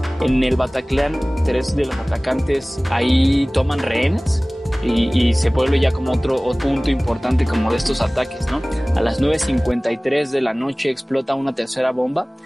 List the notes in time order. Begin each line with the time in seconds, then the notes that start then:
Already playing: D#2 D4 F4 G4 A4 C5 D5 F5 A5
0.04 clap
0.20 D4 F4 G4 A4, closed hi-hat
0.28 D#1, closed hi-hat
0.44 closed hi-hat
0.51 C2 A#4, kick, closed hi-hat, shaker
0.67 cross-stick, closed hi-hat, shaker
0.75 closed hi-hat
0.87 G1 A#4 C5 F5, kick, shaker
0.98 clap, shaker
1.14 C4 D4 D#4 A#4, closed hi-hat, claves, shaker
1.22 A#1, closed hi-hat
1.37 D#2, closed hi-hat, claves, shaker
1.45 C2, closed hi-hat, shaker
1.61 C5, shaker
1.68 C2, kick, closed hi-hat
1.84 closed hi-hat, shaker
1.92 C2, clap, shaker
2.07 kick, closed hi-hat, shaker
2.15 closed hi-hat
2.31 C4 D4 D#4 A#4, shaker
2.39 G4, kick, closed hi-hat, claves, shaker
2.55 cross-stick, closed hi-hat, shaker
2.62 closed hi-hat
2.78 F2 G4, kick, shaker
2.86 clap, shaker
3.01 D4 D#4 G4 A4, closed hi-hat, claves, shaker
3.09 D#2 A5, closed hi-hat
3.25 A2, kick, closed hi-hat, claves, shaker
3.32 closed hi-hat, shaker
3.48 A4, shaker
3.56 F2, kick, closed hi-hat
3.71 closed hi-hat, shaker
3.79 clap, shaker
3.95 D4 D#4 G4 A4, closed hi-hat, shaker
4.03 F2, closed hi-hat
4.18 closed hi-hat, shaker
4.26 D2 A4, kick, closed hi-hat, shaker
4.42 cross-stick, closed hi-hat, shaker
4.50 closed hi-hat
4.65 A1 A4, kick, shaker
4.73 clap, shaker
4.89 C4 D4 F4 A4, closed hi-hat, claves, shaker
4.97 C2, closed hi-hat
5.12 F2, closed hi-hat, claves, shaker
5.20 D2, closed hi-hat, shaker
5.35 A4, shaker
5.43 D2, kick, closed hi-hat
5.59 closed hi-hat, shaker
5.67 D#2, clap, shaker
5.83 kick, closed hi-hat, shaker
5.90 closed hi-hat
6.06 D4 F4 G4 A4, shaker
6.14 G4, kick, closed hi-hat, claves, shaker
6.29 cross-stick, closed hi-hat, shaker
6.37 closed hi-hat
6.53 A#1 F4, kick, shaker
6.61 clap, shaker
6.76 D4 F4 G4 A4, closed hi-hat, claves, shaker
6.84 A#1, closed hi-hat
7.00 G2, kick, cross-stick, closed hi-hat, claves, shaker
7.07 snare, closed hi-hat, shaker
7.23 C4, snare, shaker
7.31 D#2, kick, closed hi-hat
7.39 snare
7.46 D4 F4 G4 A4, closed hi-hat, shaker
7.54 snare, clap, shaker
7.70 D4 F4 G4 A4, snare, closed hi-hat, shaker
7.78 D#1, closed hi-hat
7.86 snare
7.93 closed hi-hat, shaker
8.01 C2 A#4, kick, closed hi-hat, crash, shaker
8.17 cross-stick, closed hi-hat, shaker
8.25 closed hi-hat
8.40 G1 A#4, kick, shaker
8.48 clap, shaker
8.64 C4 D4 D#4 A#4, closed hi-hat, claves, shaker
8.72 A#1, closed hi-hat
8.87 D#2, closed hi-hat, claves, shaker
8.95 C2, closed hi-hat, shaker
9.11 C5, shaker
9.18 C2, kick, closed hi-hat
9.34 closed hi-hat, shaker
9.42 C2, clap, shaker
9.57 kick, closed hi-hat, shaker
9.65 closed hi-hat